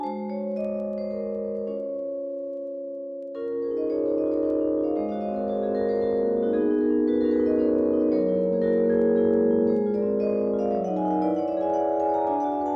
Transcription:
\new Staff \with { instrumentName = "Vibraphone" } { \time 3/4 \key aes \major \tempo 4 = 114 << { c''8 des''8 ees''8. c''16 bes'8. c''16 | des''2~ des''8 r8 | <f' bes'>8 <aes' c''>16 <c'' ees''>16 <aes' des''>16 <aes' c''>16 <c'' ees''>16 <bes' des''>16 <c'' ees''>8. <des'' f''>16 | <c'' ees''>16 <des'' f''>16 <c'' ees''>16 <bes' des''>16 <aes' c''>16 <f' aes'>16 <ges' bes'>16 <aes' c''>16 <ges' bes'>8. <ees' ges'>16 |
<ees' aes'>8 <ges' bes'>8 <ges' ces''>16 <ges' bes'>16 <aes' ces''>16 <ces'' ees''>16 <bes' des''>8. <ces'' ees''>16 | <bes' des''>8. <aes' c''>16 <ges' bes'>8 <fes' aes'>8 <fes' aes'>4 | <aes' c''>8 <bes' d''>8 <c'' ees''>8. <d'' f''>16 <des'' fes''>16 <ees'' ges''>16 <fes'' aes''>16 <ees'' ges''>16 | <b' d''>16 <d'' fis''>16 <cis'' e''>16 <e'' gis''>16 <d'' fis''>8 <e'' gis''>16 <fis'' bes''>16 <e'' aes''>16 <d'' fis''>16 <e'' aes''>16 <fis'' a''>16 | } \\ { <aes ges'>2. | <des' f' c''>2. | \tuplet 3/2 { des'8 f'8 ees'8 f'8 ees'8 f'8 ees'8 des'8 f'8 } | \tuplet 3/2 { aes8 ges'8 c'8 ges'8 c'8 ges'8 c'8 bes8 ges'8 } |
\tuplet 3/2 { ces'8 ees'8 des'8 ees'8 des'8 ees'8 des'8 ces'8 ees'8 } | \tuplet 3/2 { ges8 fes'8 bes8 fes'8 bes8 fes'8 bes8 aes8 fes'8 } | \tuplet 3/2 { aes8 f'8 c'8 f'8 c'8 f'8 ges8 ees'8 <ees' bes'>8 } | \tuplet 3/2 { e'8 cis''8 gis'8 cis''8 gis'8 cis''8 d'8 fis'8 <fis' b'>8 } | } >> }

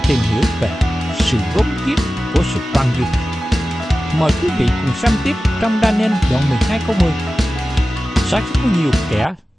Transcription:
<<
  \new Staff \with { instrumentName = "Glockenspiel" } { \time 4/4 \key e \mixolydian \tempo 4 = 155 r1 | r8 dis'''8 cis'''4 b''8. r4 r16 | r1 | r8 cis'''8 d'''8 e'''8 fis'''8. r4 r16 |
r1 | r8 cis'''16 dis'''8. cis'''8. dis'''8 r4 r16 | }
  \new Staff \with { instrumentName = "Upright piano" } { \time 4/4 \key e \mixolydian gis''8. gis''4 e''16 fis''8. e''8. fis''8~ | fis''4. r4. e''8. gis''16~ | gis''8. gis''4 e''16 fis''8. e''8. fis''8~ | fis''4. r4. fis''8. gis''16~ |
gis''8. gis''4 e''16 fis''8. e''8. fis''8~ | fis''4. r4. e''8. gis''16 | }
  \new Staff \with { instrumentName = "Clean electric guitar" } { \time 4/4 \key e \mixolydian <e b d' gis'>8 <b d' gis'>8 <e b d' gis'>8 <b d' gis'>4. <e b d' gis'>8 <b d' gis'>8 | <b, fis b dis' fis'>8 <b dis' fis'>8 <fis b dis' fis'>8 <b dis' fis'>4. <b, fis b dis' fis'>8 <e b d' gis'>8 | <e b d' gis'>8 <b d' gis'>8 <e b d' gis'>8 <b d' gis'>4. <e b d' gis'>8 <fis a cis' fis'>8 | <fis a cis' fis'>8 <a cis' fis'>8 <fis a cis' fis'>8 <a cis' fis'>4. <fis a cis' fis'>8 <a cis' fis'>8 |
<e b d' gis'>8 <b d' gis'>8 <e b d' gis'>8 <b d' gis'>4. <e b d' gis'>8 <b d' gis'>8 | <b, fis b dis' fis'>8 <b dis' fis'>8 <fis b dis' fis'>8 <b dis' fis'>4. <b, fis b dis' fis'>8 <e b d' gis'>8 | }
  \new Staff \with { instrumentName = "Overdriven electric guitar" } { \time 4/4 \key e \mixolydian b8 b8 gis'8 b8 d'8 gis'8 b8 gis'8 | fis8 b8 fis'8 b8 dis'8 fis'8 b8 b8 | b8 b8 gis'8 b8 d'8 gis'8 b8 fis8 | fis8 a8 a'8 a8 cis'8 a'8 a8 a'8 |
e8 b8 gis'8 b8 d'8 gis'8 b8 gis'8 | b8 b8 fis'8 b8 dis'8 fis'8 b8 e8 | }
  \new Staff \with { instrumentName = "Fingered electric bass" } { \clef bass \time 4/4 \key e \mixolydian e,4 e,4 e,4 e,4 | b,,4 fis,8 b,,16 r16 b,,8 r8 b,8 e,8~ | e,4 e,4 e,4 eis,8 fis,8~ | fis,4 cis,8 fis,16 r16 fis,8 r8 fis4 |
e,4 e,4 e,4 bis,,4 | b,,4 fis,8 b,,16 r16 b,,8 r8 dis,8 e,8 | }
  \new DrumStaff \with { instrumentName = "Drums" } \drummode { \time 4/4 <cymc bd>8 cymr8 <bd cymr sn>8 cymr8 <bd cymr>8 cymr8 <bd cymr sn>8 cymr16 sn16 | <bd cymr>8 cymr8 <bd cymr sn>8 cymr8 <bd cymr>8 cymr8 <bd cymr sn>8 cymr16 sn16 | <bd cymr>8 cymr8 <bd cymr sn>8 cymr16 sn16 <bd cymr>8 cymr8 <bd cymr sn>8 cymr8 | <bd cymr>8 cymr8 <bd cymr sn>8 cymr8 <bd cymr>8 cymr8 <bd cymr sn>8 cymr16 sn16 |
<cymc bd>8 cymr8 <bd cymr sn>8 cymr16 sn16 <bd cymr>8 cymr8 <bd cymr sn>8 cymr16 sn16 | <bd cymr>8 cymr8 <bd cymr sn>8 cymr16 sn16 <bd cymr>8 cymr8 <bd cymr sn>8 cymr8 | }
>>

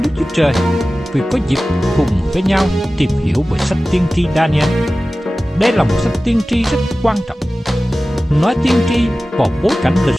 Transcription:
<<
  \new Staff \with { instrumentName = "Grand piano" } { \time 4/4 \key dis \minor \tempo 4 = 118 r16 <fis ais dis' eis'>8 r16 <fis ais dis' eis'>8 <fis ais dis' eis'>8 r16 <fis ais dis' fis'>8 r16 <fis ais dis' eis'>8 <fis ais dis' eis'>8~ | <fis ais dis' eis'>4 r2 r8 <fis ais dis' eis'>8 | r16 <fis ais cis' dis'>8 r16 <fis ais cis' dis'>8 <fis ais cis' dis'>8 r16 <fis ais cis' dis'>8 r16 <fis ais cis' dis'>8 <fis ais cis' eis'>8 | r2. r8 <fis ais b dis'>8 |
r16 <fis ais dis' eis'>8 r16 <fis ais dis' eis'>8 <fis ais dis' eis'>8 r16 <fis ais dis' eis'>8 r16 <fis ais dis' eis'>8 <fis ais dis' eis'>8 | }
  \new Staff \with { instrumentName = "Fingered electric bass" } { \clef bass \time 4/4 \key dis \minor dis,8 r16 dis,16 eis,8 cis,8 r8 dis,8 r16 eis,16 b,,16 cis,16 | dis,8 r16 dis,16 eis,8 dis,8 cis,16 dis,16 r16 cis,8 dis,16 eis,,8 | fis,,8 r16 fis,,16 ais,,8 fis,,8 r8 gis,,8 r16 ais,,16 gis,,16 ais,,16 | b,,8 r16 b,,16 cis,8 b,,8 r8 ais,,8 b,,8 cis,8 |
dis,8 r16 dis,16 eis,8 cis,8 r8 dis,8 r16 eis,16 ais,,16 b,,16 | }
  \new DrumStaff \with { instrumentName = "Drums" } \drummode { \time 4/4 <hh bd>8 hh8 <hc hh sn>8 <hh bd>8 hh8 <hh bd>8 <hc hh sn>8 hho8 | <hh bd>8 hh16 bd16 <hc hh sn>8 <hh bd>8 hh8 <hh bd>8 <hc hh sn>8 <hho bd>8 | <hh bd>8 hh8 <hc hh sn>8 <hh bd>8 hh8 <hh bd>8 <hc hh sn>8 hho8 | <hh bd>8 hh16 bd16 <hc hh sn>8 <hh bd>8 hh8 <hh bd>8 <hc hh sn>8 <hho bd>8 |
<hh bd>8 hh8 <hc hh sn>8 <hh bd>8 hh8 <hh bd>8 <hc hh sn>8 hho8 | }
>>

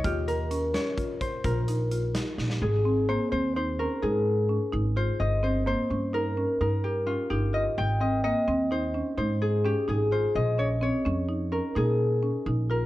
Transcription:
<<
  \new Staff \with { instrumentName = "Harp" } { \time 11/8 \key aes \major \tempo 4 = 128 g'8 bes'4 des''4 c''8 bes'4. r4 | aes'4 c''8 c''8 c''8 bes'8 aes'2 c''8 | ees''8 c''8 c''4 bes'4 bes'8 g'8 f'8 g'8 ees''8 | g''8 ees''8 ees''4 c''4 c''8 aes'8 g'8 aes'8 c''8 |
ees''8 des''8 des''4. bes'8 aes'2 bes'8 | }
  \new Staff \with { instrumentName = "Marimba" } { \time 11/8 \key aes \major f'4 des'8 des'8 f'4 f'8 ees'8 f'8 ees'8 ees'8 | r8 c'8 bes8 c'8 ees'8 des'8 ees'4 des'8 ees'8 f'8 | r8 c'8 bes8 des'8 ees'8 des'8 ees'4 des'8 ees'8 f'8 | r8 c'8 bes8 c'8 ees'8 des'8 ees'4 des'8 ees'8 f'8 |
r8 des'8 c'8 des'8 ees'8 des'8 ees'4 des'8 ees'8 f'8 | }
  \new Staff \with { instrumentName = "Upright bass" } { \clef bass \time 11/8 \key aes \major ees,2 r4 bes,,2 bes,,8 | aes,,4. ees,4. aes,4. aes,,4 | g,,4. g,4. g,4. g,,4 | aes,,4. ees,4. aes,4. aes,,4 |
bes,,4. f,4. bes,4. bes,,4 | }
  \new DrumStaff \with { instrumentName = "Drums" } \drummode { \time 11/8 <hh bd>8 hh8 hh8 <hh sn>8 <hh bd>8 <hh bd>8 <hh bd>8 hh8 hh8 <hh sn>8 sn16 sn16 | r4. r4. r4. r4 | r4. r4. r4. r4 | r4. r4. r4. r4 |
r4. r4. r4. r4 | }
>>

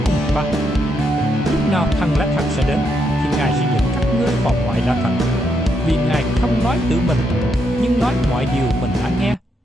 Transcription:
<<
  \new Staff \with { instrumentName = "Soft synth lead" } { \time 4/4 \key b \minor \tempo 4 = 128 d''4 e''4 fis''8 fis''8 e''4 | d''4 fis''4 a''8 a''8 fis''4 | cis''4 d''4 fis''8 e''8 d''8 e''8 | d''2. r8 b'8 |
b'4 e''4 fis''4. r8 | }
  \new Staff \with { instrumentName = "Distorted electric guitar" } { \time 4/4 \key b \minor <d a d'>8 <a d'>8 <d a d'>8 <a d'>8 <d a d'>8 <a d'>8 <d a d'>4 | <d a d'>8 <a d'>8 <d a d'>8 <a d'>8 <d a d'>8 <a d'>8 <d a d'>4 | <b, fis b>8 <fis b>8 <b, fis b>8 <fis b>8 <b, fis b>8 <fis b>8 <b, fis b>4 | <b, fis b>8 <fis b>8 <b, fis b>8 <fis b>8 <b, fis b>8 <fis b>8 <b, fis b>4 |
<b, fis b>8 <fis b>8 <b, fis b>8 <fis b>8 <b, fis b>8 <fis b>8 <b, fis b>8 <fis b>8 | }
  \new Staff \with { instrumentName = "Fingered electric bass" } { \clef bass \time 4/4 \key b \minor d,8 d8 d,8 d,8 d,8 a,8 d,8 g,8 | d,8 d8 d,8 d,8 d,8 d,8 d,8 b,8 | b,,8 b,8 b,,8 b,,8 b,,8 fis,8 b,,8 e,8 | b,,8 b,8 b,,8 b,,8 b,,8 b,,8 b,,8 a,8 |
b,,8 b,,8 b,,8 d,8 b,,8 b,,8 b,,8 b,,8 | }
  \new DrumStaff \with { instrumentName = "Drums" } \drummode { \time 4/4 <cymc bd>8 bd8 <hho sn>8 bd8 hho4 <hho sn>4 | <hho bd>8 bd8 <hho sn>8 bd8 hho4 <hho sn>4 | <hho bd>8 bd8 <hho sn>8 bd8 hho4 <hho sn>4 | <hho bd>8 bd8 <hho sn>8 bd8 hho4 sn16 tommh16 toml16 tomfh16 |
<hho bd>8 hho8 <hho sn>8 <hho bd>8 hho8 <hho bd>8 <hho sn>8 hho8 | }
>>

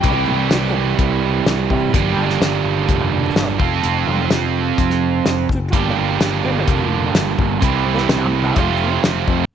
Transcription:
<<
  \new Staff \with { instrumentName = "Electric slide guitar" } { \time 4/4 \key g \dorian \tempo 4 = 127 g''4. r2 r8 | r1 | r1 | r1 |
r1 | }
  \new Staff \with { instrumentName = "Overdriven electric guitar" } { \clef bass \time 4/4 \key g \dorian <c e g e' g'>1 | <g, d g bes d' g'>2.~ <g, d g bes d' g'>8 <f c' f' a'>8~ | <f c' f' a'>2.~ <f c' f' a'>8 r8 | <g, d g bes d' g'>1 |
<c e g c' e'>2 <f, c f a c' f'>2 | }
  \new Staff \with { instrumentName = "Picked electric bass" } { \clef bass \time 4/4 \key g \dorian c,8 c,8 c,4 c,4 c,8 c8 | g,,8 g,,8 g,,8 g,,8 f,,4 g,,8 f,,8 | f,,8 f,,8 f,,4 f,,4 f,,8 fis,,8 | g,,8 g,,8 g,,8 g,,8 f,,4 g,,8 g,,8 |
c,8 c,8 c,4 f,,4 f,,8 f,8 | }
  \new DrumStaff \with { instrumentName = "Drums" } \drummode { \time 4/4 <hh bd>4 <hh sn>4 <hh bd>4 <hh sn>8 bd8 | <hh bd>8. sn16 <hh sn>4 <hh bd>4 <hh sn>8 bd8 | hh4 <hh sn>4 <hh bd>16 sn8. <hh sn>8 bd8 | <hh bd>4 <hh sn>4 <hh bd>4 <hh sn>8 bd8 |
<hh bd>8. sn16 <hh sn>4 <hh bd>4 <hh sn>8 bd8 | }
>>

